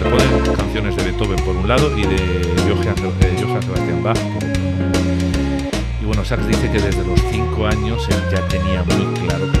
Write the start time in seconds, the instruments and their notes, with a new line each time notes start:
Already playing: tonewheel organ C#2
0.04 tonewheel organ A3 D#4 F4 A4 C5, hollow-body jazz guitar D#5
0.18 tonewheel organ C2 C#4, kick, snare, hi-hat pedal, ride
0.45 ride
0.58 tonewheel organ A#1 D#4, hollow-body jazz guitar G#3 C#4 F4, kick, ride
0.85 tonewheel organ F4
0.98 tonewheel organ G#1 F4, kick, snare, hi-hat pedal, ride
1.24 tonewheel organ F4, ride
1.37 tonewheel organ C2 F#4, kick, ride
1.64 tonewheel organ G#4
1.77 tonewheel organ C#2 G#4, kick, snare, hi-hat pedal, ride
2.02 hollow-body jazz guitar D#3 A#3 C#4 F#4, tonewheel organ A#4, ride
2.17 tonewheel organ D#2 A#4, kick, ride
2.43 ride
2.57 tonewheel organ F2 F4, hollow-body jazz guitar D#3 A#3 C#4 F#4, kick, snare, hi-hat pedal, ride
2.82 ride
2.96 tonewheel organ F#2 F#4, kick, ride
3.22 tonewheel organ F#4, kick, ride
3.36 tonewheel organ B2, hi-hat pedal
3.62 ride
3.75 tonewheel organ A#2 F4, hollow-body jazz guitar F3 G#3 C#4, kick, ride
4.15 tonewheel organ G#2 D#4, kick, snare, hi-hat pedal, ride
4.40 tonewheel organ C#4, ride
4.54 tonewheel organ F#2, kick, ride
4.80 hollow-body jazz guitar F3 G#3 C#4
4.94 tonewheel organ F2, kick, snare, hi-hat pedal, ride
5.20 ride
5.33 tonewheel organ C#2, hollow-body jazz guitar F3 G#3 C#4, kick, ride
5.58 tonewheel organ C#2, ride
5.73 tonewheel organ A#1, kick, snare, hi-hat pedal, ride
6.13 tonewheel organ G#1, kick, ride
6.37 hollow-body jazz guitar F3 G#3 C#4
6.51 tonewheel organ C#2 D#4, kick, snare, hi-hat pedal, ride
6.78 snare, ride
6.92 tonewheel organ A#1 F4, kick, ride
7.17 tonewheel organ F#4, kick, ride
7.30 tonewheel organ D#2, hi-hat pedal
7.56 tonewheel organ F#4
7.71 tonewheel organ C#2, kick, ride
7.95 tonewheel organ A#4
8.10 tonewheel organ F2 C5, kick, snare, hi-hat pedal, ride
8.34 tonewheel organ C#5, ride
8.48 tonewheel organ D#2 C#5, kick, ride
8.74 tonewheel organ A#4
8.88 tonewheel organ A#2 G#4, hollow-body jazz guitar D#3 A#3 C#4 F#4, kick, snare, hi-hat pedal, ride
9.15 ride
9.27 tonewheel organ C#3 A#4, kick, ride
9.53 hollow-body jazz guitar D#3 A#3 C#4 F#4, tonewheel organ A#4, kick, ride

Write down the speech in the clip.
le ponen canciones de Beethoven por un lado y de Johann, eh, Johann Sebastian Bach por otro, ¿no? Y bueno, Sachs dice que desde los cinco años él ya tenía muy claro que